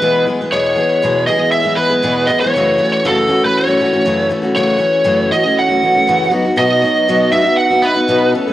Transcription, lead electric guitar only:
0.00 0.24 B4 medium
0.52 1.27 C#5 medium
1.27 1.51 D#5 medium
1.51 1.78 E5 medium
1.76 2.29 B4 medium
2.27 2.40 D#5 medium
2.41 2.92 C#5 medium
2.93 3.05 C#5 medium
3.06 3.44 A4 medium
3.45 3.56 B4 medium
3.57 4.28 C#5 medium
4.56 5.32 C#5 medium
5.32 5.57 D#5 medium
5.59 6.29 F#5 medium
6.59 7.32 D#5 medium
7.32 7.56 E5 medium
7.57 7.84 F#5 medium
7.82 8.30 B4 medium

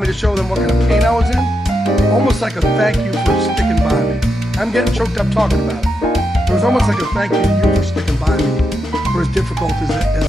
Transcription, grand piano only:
0.56 0.99 A#3 medium
0.56 0.98 B3 medium
0.56 0.99 D4 medium
0.56 0.99 F4 medium
0.90 1.02 D#5 medium
1.04 1.22 F5 medium
1.22 1.34 F#5 medium
1.38 1.66 G#5 medium
1.69 1.87 F5 medium
1.85 2.28 G#3 medium
1.85 2.28 C4 medium
1.85 2.28 D#4 medium
1.85 2.28 G4 medium
1.85 1.99 D5 medium
2.02 2.19 D#5 medium
2.20 2.27 G#4 medium
2.62 2.80 A#3 medium
2.62 2.80 D4 medium
2.62 2.80 D#4 medium
2.62 2.80 G4 medium
2.62 2.83 G5 medium
2.83 2.95 A#4 medium
2.97 3.15 D5 medium
3.17 3.28 G5 medium
3.26 3.44 G#3 medium
3.26 3.44 C4 medium
3.26 3.45 D#4 medium
3.26 3.45 G4 medium
3.30 3.47 G#5 medium
3.49 3.60 G5 medium
3.62 3.79 F5 medium
3.81 4.52 D5 medium
3.90 4.08 A#3 medium
3.90 4.08 D4 medium
3.90 4.09 D#4 medium
3.90 4.09 G4 medium
4.74 4.86 A#3 medium
4.74 4.86 B3 medium
4.74 4.86 D4 medium
4.74 4.86 F4 medium
5.51 5.69 A#3 medium
5.51 5.69 D4 medium
5.51 5.69 D#4 medium
5.51 5.69 G4 medium
5.86 6.04 A#5 medium
6.01 6.14 A#3 medium
6.01 6.14 D4 medium
6.01 6.14 D#4 medium
6.01 6.14 F4 medium
6.01 6.16 G#5 medium
6.18 6.36 G5 medium
6.36 6.48 F5 medium
6.50 6.68 D#5 medium
6.68 6.80 G5 medium
6.81 6.91 A#5 medium
6.93 7.02 D6 medium
7.05 7.14 C6 medium
7.16 7.33 A#5 medium
7.30 7.42 A#3 medium
7.30 7.42 D4 medium
7.30 7.43 D#4 medium
7.30 7.43 G4 medium
7.30 7.45 G5 medium
7.48 7.65 D#5 medium
7.62 7.74 G#3 medium
7.62 7.75 C4 medium
7.62 7.75 D#4 medium
7.62 7.75 G4 medium
7.62 7.95 D5 medium
8.26 8.69 G#3 medium
8.26 8.70 C4 medium
8.26 8.69 D#4 medium
8.26 8.70 G4 medium
8.93 9.05 B5 medium
9.06 9.53 C6 medium
9.57 9.69 G#5 medium
9.71 9.89 G5 medium
9.89 10.01 F5 medium
10.04 10.21 D#5 medium

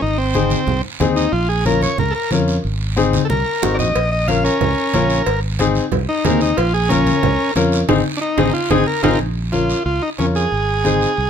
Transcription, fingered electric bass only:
0.02 0.54 G#1 medium
0.67 0.80 C2 medium
1.00 1.26 D#2 medium
1.33 1.85 A#1 loud
1.98 2.12 C#2 loud
2.31 2.57 F2 medium
2.65 3.17 G#1 medium
3.30 3.43 C2 medium
3.63 3.78 G#1 medium
3.79 3.94 A#1 medium
3.96 4.48 A#1 medium
4.61 4.74 C#2 medium
4.94 5.20 A#1 medium
5.27 5.79 G#1 loud
5.92 6.05 C2 medium
6.25 6.51 D#2 medium
6.58 7.10 A#1 loud
7.23 7.36 C#2 loud
7.56 7.82 F2 medium
7.89 8.01 G#1 loud
8.38 8.50 G#1 loud
8.70 8.83 G#1 loud
9.03 9.16 G#1 medium
9.20 9.73 A#1 medium
9.86 9.99 C#2 medium
10.19 10.45 F2 medium
10.52 11.05 G#1 medium
11.18 11.30 C2 medium

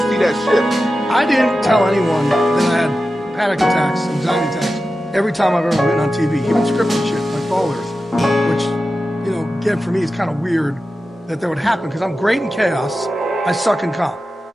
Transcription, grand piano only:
0.00 1.59 G#3 soft
0.00 1.61 B3 soft
0.00 1.64 D#4 soft
0.00 1.65 F4 soft
0.00 0.39 B4 medium
0.47 1.33 B4 medium
0.47 1.38 C#5 medium
1.39 1.65 C5 medium
1.39 1.68 D#5 medium
1.61 3.57 G#3 soft
1.61 3.58 B3 soft
1.61 3.59 D4 soft
1.66 2.31 F4 medium
1.66 2.29 D5 medium
1.66 3.24 F5 medium
2.31 3.58 F4 medium
2.31 3.58 G#4 medium
2.31 3.23 D5 medium
3.60 5.73 F3 soft
3.60 5.72 F#3 soft
3.60 5.73 A#3 soft
3.60 5.73 C#4 soft
3.60 4.29 A#4 medium
3.60 4.29 C#5 medium
3.60 4.24 F#5 medium
4.29 5.70 A#4 medium
4.29 5.70 C#5 medium
4.29 5.31 F5 medium
5.40 5.76 D#5 medium
5.78 6.53 F4 soft
5.78 6.87 G#4 soft
5.78 6.89 C#5 medium
6.44 8.16 G#3 soft
6.44 8.13 A#3 soft
6.51 8.19 C#4 soft
6.51 8.22 F4 medium
6.89 7.92 G#4 soft
7.56 8.51 A#4 soft
8.12 13.09 A#2 soft
8.12 13.12 A#3 soft
8.17 13.14 G#3 soft
8.17 13.18 C#4 soft
8.23 13.20 G#4 medium
8.23 13.17 C#5 medium

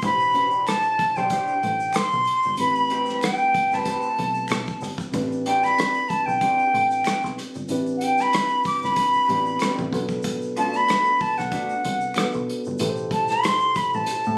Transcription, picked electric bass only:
0.03 0.63 A1 medium
1.00 muted picked electric bass stroke soft
1.17 1.29 B1 medium
1.63 1.91 A1 medium
1.95 muted picked electric bass stroke soft
2.13 2.25 B1 medium
2.45 2.60 G1 medium
2.60 3.19 A1 loud
3.55 muted picked electric bass stroke soft
3.73 3.85 G1 medium
4.19 4.47 B1 medium
4.50 4.66 B1 medium
4.82 5.10 G1 medium
5.14 5.73 A1 medium
6.10 muted picked electric bass stroke soft
6.27 6.40 B1 medium
6.74 7.02 A1 medium
7.05 muted picked electric bass stroke soft
7.24 7.36 B1 medium
7.55 7.69 G1 medium
7.69 8.29 A1 medium
8.66 muted picked electric bass stroke soft
8.83 8.95 G1 medium
9.15 muted picked electric bass stroke soft
9.29 9.57 A1 medium
9.79 9.91 A1 medium
9.93 10.84 B1 loud
11.21 muted picked electric bass stroke soft
11.39 11.51 B1 medium
11.85 12.13 C2 medium
12.17 muted picked electric bass stroke soft
12.35 12.46 B1 medium
12.67 12.79 G1 medium
12.80 13.39 A1 loud
13.76 muted picked electric bass stroke soft
13.94 14.06 A1 medium
14.27 14.37 A2 medium

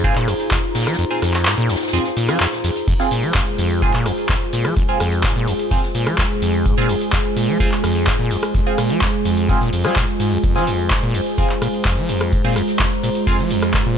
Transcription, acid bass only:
0.04 0.14 G#2 loud
0.16 0.29 A#2 loud
0.28 0.34 F2 medium
0.51 0.58 F2 medium
0.75 0.88 A#2 medium
0.87 0.97 F3 medium
0.99 1.05 F2 medium
1.22 1.48 F2 medium
1.46 1.56 G#2 loud
1.58 1.71 A#2 loud
1.70 1.76 F2 medium
1.93 2.00 F2 medium
2.17 2.30 A#2 medium
2.29 2.38 F3 medium
2.40 2.47 F2 medium
2.64 2.71 F2 medium
2.88 2.94 F2 medium
3.11 3.25 A#2 medium
3.23 3.33 F3 medium
3.35 3.41 F2 medium
3.58 3.84 F2 medium
3.82 3.92 G#2 loud
3.94 4.07 A#2 loud
4.06 4.12 F2 medium
4.29 4.36 F2 medium
4.53 4.67 A#2 medium
4.65 4.75 F3 medium
4.77 4.83 F2 medium
5.00 5.26 F2 medium
5.24 5.34 G#2 loud
5.36 5.49 A#2 loud
5.48 5.54 F2 medium
5.71 5.78 F2 medium
5.95 6.08 A#2 medium
6.07 6.16 F3 medium
6.19 6.25 F2 medium
6.42 6.67 F2 medium
6.66 6.75 G#2 loud
6.78 6.91 A#2 loud
6.89 6.96 F2 medium
7.13 7.19 F2 medium
7.37 7.50 A#2 medium
7.48 7.58 F3 medium
7.60 7.67 F2 medium
7.84 8.09 F2 medium
8.07 8.17 G#2 loud
8.19 8.32 A#2 loud
8.31 8.37 F2 medium
8.55 8.61 F2 medium
8.78 8.92 A#2 medium
8.90 9.00 F3 medium
9.02 9.08 F2 medium
9.25 9.51 F2 medium
9.49 9.59 G#2 loud
9.61 9.71 A#2 loud
9.73 9.86 F2 medium
9.85 9.98 G#3 medium
9.96 10.06 G#2 medium
10.20 10.33 G#2 medium
10.32 10.38 F2 loud
10.44 10.57 F2 medium
10.55 10.69 F3 medium
10.67 10.92 F2 medium
10.91 11.01 G#2 loud
11.03 11.16 A#2 loud
11.15 11.21 F2 medium
11.38 11.45 F2 medium
11.62 11.68 A#2 medium
11.85 11.99 F2 medium
11.97 12.10 F3 medium
12.09 12.34 F2 medium
12.33 12.42 G#2 loud
12.44 12.58 A#2 loud
12.56 12.63 F2 medium
12.80 12.86 F2 medium
13.03 13.10 A#2 medium
13.27 13.40 F2 medium
13.39 13.52 F3 medium
13.51 13.76 F2 medium
13.74 13.84 G#2 loud
13.86 13.98 A#2 loud

